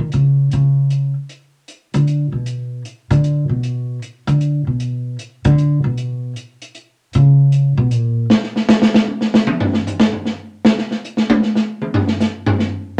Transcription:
0.00 D#3
0.12 C#3, closed hi-hat
0.51 C#3, closed hi-hat
0.90 closed hi-hat
1.29 closed hi-hat
1.68 closed hi-hat
1.94 D3, closed hi-hat
2.07 closed hi-hat
2.32 B2
2.46 closed hi-hat
2.85 closed hi-hat
3.11 D3, closed hi-hat
3.24 closed hi-hat
3.49 B2
3.63 closed hi-hat
4.02 closed hi-hat
4.27 D3, closed hi-hat
4.41 closed hi-hat
4.67 B2
4.80 closed hi-hat
5.19 closed hi-hat
5.45 D3, closed hi-hat
5.58 closed hi-hat
5.84 B2
5.98 closed hi-hat
6.36 closed hi-hat
6.62 closed hi-hat
6.75 closed hi-hat
7.13 C#3, closed hi-hat
7.52 closed hi-hat
7.77 B2
7.91 A#2, closed hi-hat
8.30 snare
8.43 snare
8.56 snare
8.69 snare, hi-hat pedal
8.82 snare
8.94 snare
9.08 high tom
9.21 snare
9.34 snare
9.47 mid tom
9.60 floor tom
9.74 snare
9.87 floor tom, hi-hat pedal
10.00 snare
10.12 floor tom
10.26 snare
10.65 snare
10.78 snare
10.91 snare
11.04 hi-hat pedal
11.17 snare
11.30 high tom
11.42 snare
11.55 snare
11.82 mid tom
11.94 floor tom
12.08 snare
12.20 snare, hi-hat pedal
12.46 floor tom
12.59 snare

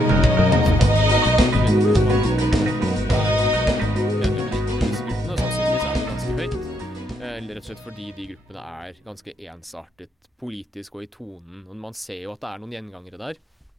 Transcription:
Already playing: F#3 C#4 D#4 F#4 A#4 D#5
0.09 F#1 D#4 F#4 A#4, mid tom
0.24 F#3, muted clean electric guitar stroke, kick, mid tom
0.37 F#2 D#4 F#4 A#4
0.52 G#3 A#3 D#4 F#4 A#4, floor tom
0.66 G1 A#3 D#4, muted clean electric guitar stroke, floor tom
0.79 G#1 G#2 D#3 G#3 D#4 F#4 A#4 B4 D#5, kick, closed hi-hat
0.94 muted clean electric guitar stroke, closed hi-hat
1.09 B3 F#4, muted clean electric guitar stroke, closed hi-hat
1.22 B1 D#4 F#4 C#5, closed hi-hat
1.38 B3 F#4, muted clean electric guitar stroke, kick, snare
1.53 G#1 G#2 D#3 D#4 F#4 B4, closed hi-hat
1.66 G#2 B3 D#4 F#4 B4, closed hi-hat
1.71 F#4
1.81 muted clean electric guitar stroke, closed hi-hat
1.85 G#4
1.95 G#1 G#2 D#3 F#4, muted clean electric guitar stroke, kick, closed hi-hat
2.09 A#3 B3 C#4 D#4 F#4 B4 C#5, closed hi-hat
2.23 B1 B3 D#4 F#4, muted clean electric guitar stroke, closed hi-hat
2.38 B3 B4, muted clean electric guitar stroke, closed hi-hat
2.51 G#2 D#3, muted clean electric guitar stroke, kick, snare
2.66 D#4 F#4 B4, closed hi-hat
2.80 F#2 A#3 B3 D#4 F#4 B4, open hi-hat
2.94 G1 B3 F#4, muted clean electric guitar stroke, closed hi-hat
3.09 G#1 G#2 D#3 D#4 F#4 B4 D#5, kick, closed hi-hat
3.23 muted clean electric guitar stroke, closed hi-hat
3.38 B3 F#4, muted clean electric guitar stroke, closed hi-hat
3.53 B1 D#4 F#4 C#5, closed hi-hat
3.66 B3 F#4, muted clean electric guitar stroke, kick, snare
3.80 G#1 G#2 D#3 D#4 F#4 B4, closed hi-hat
3.95 G#2 B3 D#4 F#4 B4, closed hi-hat
4.08 G#4, muted clean electric guitar stroke, closed hi-hat
4.23 G#2 D#3 F#4, muted clean electric guitar stroke, kick, closed hi-hat
4.38 A#3 B3 C#4 F#4 C#5, muted clean electric guitar stroke, closed hi-hat
4.50 G#1 B3 D#4 F#4 B4, closed hi-hat
4.66 B3 B4, muted clean electric guitar stroke, snare, closed hi-hat
4.78 G#2, muted clean electric guitar stroke, kick
4.82 snare
4.93 A#3 B3 D#4 F#4 B4, closed hi-hat
5.07 G#1 D#4 F#4 B4, open hi-hat
5.22 A#1 G#2 D#3, muted clean electric guitar stroke, closed hi-hat
5.36 B1 B2 F#3 A#3 B3 D#4 A#4 D#5, kick, closed hi-hat
5.51 muted clean electric guitar stroke, closed hi-hat
5.66 C#4 D#4, muted clean electric guitar stroke, closed hi-hat
5.80 C#2 B3 D#4 B4, closed hi-hat
5.93 C#4 D#4, muted clean electric guitar stroke, kick, snare
6.07 B1 B2 F#3 B3 D#4 A#4, closed hi-hat
6.21 B2 B3 C#4 D#4 A#4, closed hi-hat
6.26 F#4
6.37 G#4, muted clean electric guitar stroke, closed hi-hat
6.51 D#2 B2 F#3 F#4, muted clean electric guitar stroke, kick, closed hi-hat
6.64 A#3 C#4 D#4 C#5, muted clean electric guitar stroke, closed hi-hat
6.79 F#2 B3 C#4 D#4 A#4, closed hi-hat
6.94 B3 B4, muted clean electric guitar stroke, snare, closed hi-hat
7.08 B2, muted clean electric guitar stroke, kick, snare
7.22 A#3 B3 C#4 D#4 A#4, closed hi-hat
7.37 A#2 B3 D#4 A#4, open hi-hat
7.51 A#1 B2 F#3, muted clean electric guitar stroke, closed hi-hat
7.65 B1 B2 F#3 B3 D#4 A#4 D#5, kick, high tom
7.81 muted clean electric guitar stroke
7.95 C#4 D#4, muted clean electric guitar stroke, high tom
8.09 C#2 B3 D#4 B4
8.24 C#4 D#4, kick, mid tom
8.37 B1 B2 F#3 B3 D#4 A#4
8.52 B2 B3 C#4 D#4 F#4 A#4, mid tom
8.67 G#4
8.80 D#2 B2 F#3 F#4, muted clean electric guitar stroke, kick, mid tom
8.94 A#3 C#4 D#4 C#5, muted clean electric guitar stroke, mid tom
9.09 F#2 B3 C#4 D#4 A#4, mid tom
9.24 B3 B4, muted clean electric guitar stroke, mid tom
9.38 B2, muted clean electric guitar stroke, kick, floor tom
9.52 A#3 B3 C#4 D#4 A#4, floor tom
9.66 A#2 B3 D#4 A#4, floor tom
9.81 A#1 B2 F#3, muted clean electric guitar stroke, floor tom

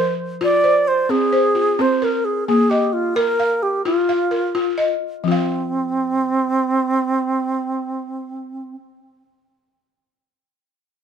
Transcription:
Already playing: F3 A#4 C5
0.41 F4 D5
0.64 C5
0.88 C5
1.09 C4 G#4
1.32 C5
1.55 F4
1.79 C4 C5
2.02 A#4
2.25 G#4
2.48 A#3 G#4
2.70 G4 D#5
2.93 F4
3.16 A#4
3.40 F5
3.63 G4
3.85 F4
4.09 F5
4.31 A#4
4.55 F4
4.78 D#5
5.24 F3 C4 F4
5.32 F5

